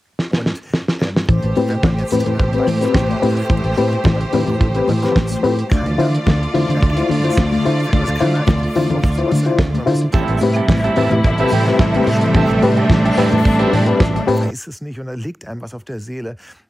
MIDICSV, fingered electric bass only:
0, 0, Header, 1, 2, 480
1, 0, Start_track
1, 0, Key_signature, 0, "minor"
1, 0, Tempo, 552995
1, 1118, Time_signature, 4, 2, 24, 8
1, 12594, End_track
2, 0, Start_track
2, 0, Title_t, "Fingered electric bass"
2, 0, Program_c, 0, 33
2, 1117, Note_on_c, 0, 33, 84
2, 1202, Note_off_c, 0, 33, 0
2, 1249, Note_on_c, 0, 33, 80
2, 1323, Note_off_c, 0, 33, 0
2, 1365, Note_on_c, 0, 45, 89
2, 1523, Note_off_c, 0, 45, 0
2, 1594, Note_on_c, 0, 33, 89
2, 1755, Note_off_c, 0, 33, 0
2, 1845, Note_on_c, 0, 45, 91
2, 1928, Note_off_c, 0, 45, 0
2, 1965, Note_on_c, 0, 45, 80
2, 2040, Note_off_c, 0, 45, 0
2, 2080, Note_on_c, 0, 33, 80
2, 2239, Note_off_c, 0, 33, 0
2, 2323, Note_on_c, 0, 45, 75
2, 2481, Note_off_c, 0, 45, 0
2, 2558, Note_on_c, 0, 33, 76
2, 2718, Note_off_c, 0, 33, 0
2, 2802, Note_on_c, 0, 45, 87
2, 2961, Note_off_c, 0, 45, 0
2, 3038, Note_on_c, 0, 33, 98
2, 3123, Note_off_c, 0, 33, 0
2, 3162, Note_on_c, 0, 33, 90
2, 3239, Note_off_c, 0, 33, 0
2, 3282, Note_on_c, 0, 45, 93
2, 3441, Note_off_c, 0, 45, 0
2, 3516, Note_on_c, 0, 33, 99
2, 3677, Note_off_c, 0, 33, 0
2, 3760, Note_on_c, 0, 45, 90
2, 3845, Note_off_c, 0, 45, 0
2, 3883, Note_on_c, 0, 45, 85
2, 3959, Note_off_c, 0, 45, 0
2, 3999, Note_on_c, 0, 33, 99
2, 4159, Note_off_c, 0, 33, 0
2, 4241, Note_on_c, 0, 45, 82
2, 4400, Note_off_c, 0, 45, 0
2, 4476, Note_on_c, 0, 33, 83
2, 4637, Note_off_c, 0, 33, 0
2, 4722, Note_on_c, 0, 45, 79
2, 4881, Note_off_c, 0, 45, 0
2, 4962, Note_on_c, 0, 38, 88
2, 5046, Note_off_c, 0, 38, 0
2, 5086, Note_on_c, 0, 38, 78
2, 5161, Note_off_c, 0, 38, 0
2, 5194, Note_on_c, 0, 50, 100
2, 5356, Note_off_c, 0, 50, 0
2, 5443, Note_on_c, 0, 38, 100
2, 5602, Note_off_c, 0, 38, 0
2, 5680, Note_on_c, 0, 50, 88
2, 5765, Note_off_c, 0, 50, 0
2, 5810, Note_on_c, 0, 50, 87
2, 5884, Note_off_c, 0, 50, 0
2, 5923, Note_on_c, 0, 38, 93
2, 6082, Note_off_c, 0, 38, 0
2, 6166, Note_on_c, 0, 50, 85
2, 6324, Note_off_c, 0, 50, 0
2, 6401, Note_on_c, 0, 38, 78
2, 6561, Note_off_c, 0, 38, 0
2, 6653, Note_on_c, 0, 50, 87
2, 6809, Note_off_c, 0, 50, 0
2, 6887, Note_on_c, 0, 38, 89
2, 6970, Note_off_c, 0, 38, 0
2, 7014, Note_on_c, 0, 38, 87
2, 7087, Note_off_c, 0, 38, 0
2, 7131, Note_on_c, 0, 50, 90
2, 7288, Note_off_c, 0, 50, 0
2, 7359, Note_on_c, 0, 38, 105
2, 7519, Note_off_c, 0, 38, 0
2, 7610, Note_on_c, 0, 50, 85
2, 7692, Note_off_c, 0, 50, 0
2, 7734, Note_on_c, 0, 50, 79
2, 7807, Note_off_c, 0, 50, 0
2, 7846, Note_on_c, 0, 38, 92
2, 8004, Note_off_c, 0, 38, 0
2, 8089, Note_on_c, 0, 50, 81
2, 8246, Note_off_c, 0, 50, 0
2, 8324, Note_on_c, 0, 38, 81
2, 8483, Note_off_c, 0, 38, 0
2, 8568, Note_on_c, 0, 50, 89
2, 8725, Note_off_c, 0, 50, 0
2, 8802, Note_on_c, 0, 33, 98
2, 8887, Note_off_c, 0, 33, 0
2, 8932, Note_on_c, 0, 33, 90
2, 9006, Note_off_c, 0, 33, 0
2, 9039, Note_on_c, 0, 45, 86
2, 9200, Note_off_c, 0, 45, 0
2, 9276, Note_on_c, 0, 33, 91
2, 9438, Note_off_c, 0, 33, 0
2, 9523, Note_on_c, 0, 45, 97
2, 9607, Note_off_c, 0, 45, 0
2, 9647, Note_on_c, 0, 45, 86
2, 9723, Note_off_c, 0, 45, 0
2, 9760, Note_on_c, 0, 33, 90
2, 9920, Note_off_c, 0, 33, 0
2, 10000, Note_on_c, 0, 45, 89
2, 10160, Note_off_c, 0, 45, 0
2, 10236, Note_on_c, 0, 33, 81
2, 10397, Note_off_c, 0, 33, 0
2, 10477, Note_on_c, 0, 45, 90
2, 10638, Note_off_c, 0, 45, 0
2, 10717, Note_on_c, 0, 33, 101
2, 10803, Note_off_c, 0, 33, 0
2, 10847, Note_on_c, 0, 33, 77
2, 10922, Note_off_c, 0, 33, 0
2, 10961, Note_on_c, 0, 45, 92
2, 11121, Note_off_c, 0, 45, 0
2, 11193, Note_on_c, 0, 33, 102
2, 11355, Note_off_c, 0, 33, 0
2, 11436, Note_on_c, 0, 45, 91
2, 11522, Note_off_c, 0, 45, 0
2, 11567, Note_on_c, 0, 45, 94
2, 11642, Note_off_c, 0, 45, 0
2, 11678, Note_on_c, 0, 33, 106
2, 11838, Note_off_c, 0, 33, 0
2, 11917, Note_on_c, 0, 45, 82
2, 12077, Note_off_c, 0, 45, 0
2, 12154, Note_on_c, 0, 33, 85
2, 12315, Note_off_c, 0, 33, 0
2, 12397, Note_on_c, 0, 45, 75
2, 12556, Note_off_c, 0, 45, 0
2, 12594, End_track
0, 0, End_of_file